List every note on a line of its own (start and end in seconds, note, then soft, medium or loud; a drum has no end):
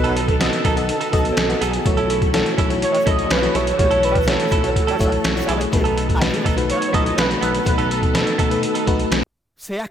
0.00 0.50 B1 loud
0.00 0.61 B2 medium
0.00 1.82 D#3 medium
0.00 0.40 B3 medium
0.00 1.82 B3 medium
0.00 0.40 F#4 medium
0.00 0.41 A4 medium
0.00 1.82 A4 medium
0.00 0.16 A4 medium
0.00 0.18 B4 medium
0.00 0.41 D#5 medium
0.04 0.15 B3 medium
0.04 0.16 D#4 medium
0.04 closed hi-hat soft
0.16 0.28 B3 medium
0.16 0.28 D#4 medium
0.16 0.40 A4 medium
0.16 0.27 A4 medium
0.16 closed hi-hat medium
0.28 muted clean electric guitar stroke soft
0.28 kick medium
0.28 closed hi-hat soft
0.40 0.65 B3 medium
0.40 0.66 F#4 medium
0.40 0.66 A4 medium
0.40 1.64 A4 loud
0.40 0.66 D#5 medium
0.40 snare loud
0.40 closed hi-hat medium
0.53 muted clean electric guitar stroke soft
0.53 closed hi-hat medium
0.64 0.91 B1 medium
0.64 0.80 B3 medium
0.64 0.77 D#4 medium
0.64 0.75 A4 medium
0.64 kick medium
0.64 closed hi-hat medium
0.76 1.02 B3 medium
0.76 1.02 F#4 medium
0.76 1.02 A4 medium
0.76 1.02 D#5 medium
0.76 muted clean electric guitar stroke soft
0.76 closed hi-hat medium
0.89 muted clean electric guitar stroke soft
0.89 closed hi-hat medium
1.01 1.11 B3 medium
1.01 1.12 D#4 medium
1.01 1.13 A4 medium
1.01 closed hi-hat medium
1.12 1.31 B1 medium
1.12 1.38 B3 medium
1.12 1.38 F#4 medium
1.12 1.38 A4 medium
1.12 1.39 D#5 medium
1.12 muted clean electric guitar stroke soft
1.12 kick medium
1.12 closed hi-hat medium
1.25 muted clean electric guitar stroke soft
1.25 closed hi-hat soft
1.37 1.55 B1 medium
1.37 muted clean electric guitar stroke soft
1.37 snare loud
1.37 closed hi-hat medium
1.49 1.74 B3 medium
1.49 1.74 F#4 medium
1.49 1.75 A4 medium
1.49 1.75 D#5 medium
1.49 muted clean electric guitar stroke soft
1.49 closed hi-hat soft
1.61 1.79 B1 loud
1.61 1.77 B3 medium
1.61 1.73 D#4 medium
1.61 1.88 G#4 medium
1.61 1.72 A4 medium
1.61 closed hi-hat medium
1.73 muted clean electric guitar stroke soft
1.73 closed hi-hat medium
1.85 2.43 B1 loud
1.85 2.54 B2 medium
1.85 5.69 E3 medium
1.85 2.19 A3 medium
1.85 5.69 A3 medium
1.85 2.19 E4 medium
1.85 5.69 F#4 medium
1.85 2.20 F#4 medium
1.85 2.58 A4 medium
1.85 2.20 C#5 medium
1.85 muted clean electric guitar stroke soft
1.85 kick loud
1.85 closed hi-hat medium
1.97 2.08 C#4 medium
1.97 2.09 E4 medium
1.97 2.10 A4 medium
1.97 closed hi-hat soft
2.09 2.22 C#4 medium
2.09 2.21 E4 medium
2.09 2.20 A4 medium
2.09 closed hi-hat medium
2.21 muted clean electric guitar stroke soft
2.21 kick medium
2.21 closed hi-hat soft
2.33 2.59 A3 medium
2.33 2.59 E4 medium
2.33 2.59 F#4 medium
2.33 2.60 A4 medium
2.33 snare loud
2.33 closed hi-hat medium
2.46 muted clean electric guitar stroke soft
2.46 closed hi-hat soft
2.58 2.84 B1 medium
2.58 2.73 C#4 medium
2.58 2.70 E4 medium
2.58 2.69 A4 medium
2.58 kick medium
2.58 closed hi-hat medium
2.69 2.95 A3 medium
2.69 2.95 E4 medium
2.69 2.96 F#4 medium
2.69 2.96 C#5 medium
2.69 muted clean electric guitar stroke soft
2.69 closed hi-hat medium
2.82 3.09 C#5 loud
2.82 muted clean electric guitar stroke soft
2.82 closed hi-hat medium
2.94 muted clean electric guitar stroke soft
2.94 closed hi-hat medium
3.06 3.24 B1 loud
3.06 3.31 A3 medium
3.06 3.22 C#4 medium
3.06 3.32 E4 medium
3.06 3.18 E4 medium
3.06 3.32 F#4 medium
3.06 3.17 A4 medium
3.06 3.32 C#5 medium
3.06 3.33 D#5 loud
3.06 kick medium
3.06 closed hi-hat medium
3.18 muted clean electric guitar stroke soft
3.18 closed hi-hat soft
3.30 3.48 B1 medium
3.30 3.57 B4 loud
3.30 snare loud
3.30 closed hi-hat medium
3.42 3.68 A3 medium
3.42 3.68 E4 medium
3.42 3.68 F#4 medium
3.42 3.68 C#5 medium
3.42 muted clean electric guitar stroke soft
3.42 closed hi-hat soft
3.54 3.72 B1 loud
3.54 3.70 C#4 medium
3.54 3.66 E4 medium
3.54 3.65 A4 medium
3.54 3.79 C#5 medium
3.54 closed hi-hat medium
3.67 muted clean electric guitar stroke soft
3.67 closed hi-hat soft
3.78 4.37 B1 loud
3.78 4.48 B2 medium
3.78 4.12 A3 medium
3.78 4.13 E4 medium
3.78 4.13 F#4 medium
3.78 4.13 C#5 medium
3.78 4.06 C#5 medium
3.78 muted clean electric guitar stroke soft
3.78 kick loud
3.78 closed hi-hat medium
3.91 4.02 C#4 medium
3.91 4.02 E4 medium
3.91 4.03 A4 medium
3.91 closed hi-hat soft
4.03 4.15 C#4 medium
4.03 4.15 E4 medium
4.03 4.14 A4 medium
4.03 4.27 B4 medium
4.03 closed hi-hat medium
4.15 muted clean electric guitar stroke soft
4.15 kick medium
4.15 closed hi-hat soft
4.26 4.52 A3 medium
4.26 4.53 E4 medium
4.26 4.53 F#4 medium
4.26 5.51 A4 loud
4.26 4.53 C#5 medium
4.26 snare loud
4.26 closed hi-hat medium
4.39 muted clean electric guitar stroke soft
4.39 closed hi-hat medium
4.51 4.78 B1 medium
4.51 4.67 C#4 medium
4.51 4.63 E4 medium
4.51 4.62 A4 medium
4.51 kick medium
4.51 closed hi-hat medium
4.63 4.89 A3 medium
4.63 4.89 E4 medium
4.63 4.89 F#4 medium
4.63 4.89 C#5 medium
4.63 muted clean electric guitar stroke soft
4.63 closed hi-hat medium
4.75 muted clean electric guitar stroke soft
4.75 kick medium
4.75 closed hi-hat medium
4.87 4.98 C#4 medium
4.87 4.99 E4 medium
4.87 5.00 A4 medium
4.87 closed hi-hat medium
4.99 5.18 B1 medium
4.99 5.25 A3 medium
4.99 5.25 E4 medium
4.99 5.25 F#4 medium
4.99 5.26 C#5 medium
4.99 kick medium
4.99 closed hi-hat medium
5.12 muted clean electric guitar stroke soft
5.12 closed hi-hat soft
5.24 5.42 B1 medium
5.24 muted clean electric guitar stroke soft
5.24 snare loud
5.24 closed hi-hat medium
5.36 5.61 A3 medium
5.36 5.62 E4 medium
5.36 5.62 F#4 medium
5.36 5.62 C#5 medium
5.36 muted clean electric guitar stroke soft
5.36 closed hi-hat soft
5.48 5.66 B1 loud
5.48 5.64 C#4 medium
5.48 5.60 E4 medium
5.48 5.75 G#4 medium
5.48 5.59 A4 medium
5.48 closed hi-hat medium
5.60 muted clean electric guitar stroke soft
5.60 closed hi-hat soft
5.72 6.30 B1 loud
5.72 6.41 B2 medium
5.72 9.23 D#3 medium
5.72 6.06 A3 medium
5.72 9.23 B3 medium
5.72 6.06 D#4 medium
5.72 6.06 F#4 medium
5.72 9.23 A4 medium
5.72 6.46 A4 medium
5.72 6.07 B4 medium
5.72 muted clean electric guitar stroke soft
5.72 kick loud
5.72 closed hi-hat medium
5.84 5.95 B3 medium
5.84 5.96 D#4 medium
5.84 5.96 A4 medium
5.84 closed hi-hat soft
5.96 6.09 B3 medium
5.96 6.08 D#4 medium
5.96 6.07 A4 medium
5.96 closed hi-hat medium
6.09 kick medium
6.09 closed hi-hat soft
6.20 6.46 A3 medium
6.20 6.46 D#4 medium
6.20 6.46 F#4 medium
6.20 6.46 B4 medium
6.20 snare loud
6.20 closed hi-hat medium
6.33 muted clean electric guitar stroke soft
6.33 closed hi-hat soft
6.44 6.72 B1 medium
6.44 6.60 B3 medium
6.44 6.57 D#4 medium
6.44 6.56 A4 medium
6.44 kick medium
6.44 closed hi-hat medium
6.56 6.82 A3 medium
6.56 6.82 D#4 medium
6.56 6.82 F#4 medium
6.56 6.83 B4 medium
6.56 muted clean electric guitar stroke soft
6.56 closed hi-hat medium
6.69 6.96 C#5 loud
6.69 muted clean electric guitar stroke soft
6.69 closed hi-hat medium
6.81 muted clean electric guitar stroke soft
6.81 closed hi-hat medium
6.93 7.11 B1 medium
6.93 7.18 A3 medium
6.93 7.09 B3 medium
6.93 7.19 D#4 medium
6.93 7.05 D#4 medium
6.93 7.19 F#4 medium
6.93 7.04 A4 medium
6.93 7.19 B4 medium
6.93 7.18 D#5 loud
6.93 kick medium
6.93 closed hi-hat medium
7.05 muted clean electric guitar stroke soft
7.05 closed hi-hat soft
7.18 7.35 B1 medium
7.18 7.29 B4 medium
7.18 snare loud
7.18 closed hi-hat medium
7.29 7.55 A3 medium
7.29 7.55 D#4 medium
7.29 7.55 F#4 medium
7.29 7.55 B4 medium
7.29 muted clean electric guitar stroke soft
7.29 closed hi-hat soft
7.41 7.60 B1 loud
7.41 7.57 B3 medium
7.41 7.54 D#4 medium
7.41 7.52 A4 medium
7.41 7.65 B4 medium
7.41 closed hi-hat medium
7.54 muted clean electric guitar stroke soft
7.54 closed hi-hat soft
7.65 8.24 B1 loud
7.65 8.34 B2 medium
7.65 7.99 A3 medium
7.65 8.00 D#4 medium
7.65 8.00 F#4 medium
7.65 8.00 B4 medium
7.65 7.93 B4 medium
7.65 muted clean electric guitar stroke soft
7.65 kick loud
7.65 closed hi-hat loud
7.78 7.89 B3 medium
7.78 7.90 D#4 medium
7.78 7.90 A4 medium
7.78 closed hi-hat soft
7.90 8.02 B3 medium
7.90 8.02 D#4 medium
7.90 8.15 A4 medium
7.90 8.01 A4 medium
7.90 closed hi-hat medium
8.02 muted clean electric guitar stroke soft
8.02 kick medium
8.02 closed hi-hat soft
8.13 8.39 A3 medium
8.13 8.39 D#4 medium
8.13 8.40 F#4 medium
8.13 9.23 A4 medium
8.13 8.40 B4 medium
8.13 snare loud
8.13 closed hi-hat medium
8.26 muted clean electric guitar stroke soft
8.26 closed hi-hat soft
8.38 8.65 B1 medium
8.38 8.54 B3 medium
8.38 8.50 D#4 medium
8.38 8.49 A4 medium
8.38 kick medium
8.38 closed hi-hat medium
8.50 8.76 A3 medium
8.50 8.76 D#4 medium
8.50 8.76 F#4 medium
8.50 8.76 B4 medium
8.50 muted clean electric guitar stroke soft
8.50 closed hi-hat medium
8.63 muted clean electric guitar stroke soft
8.63 closed hi-hat medium
8.75 8.86 B3 medium
8.75 8.86 D#4 medium
8.75 8.87 A4 medium
8.75 closed hi-hat medium
8.86 9.05 B1 medium
8.86 9.12 A3 medium
8.86 9.12 D#4 medium
8.86 9.12 F#4 medium
8.86 9.13 B4 medium
8.86 muted clean electric guitar stroke soft
8.86 kick medium
8.86 closed hi-hat medium
8.99 muted clean electric guitar stroke soft
8.99 closed hi-hat soft
9.11 9.23 B1 medium
9.11 muted clean electric guitar stroke soft
9.11 snare loud
9.11 closed hi-hat medium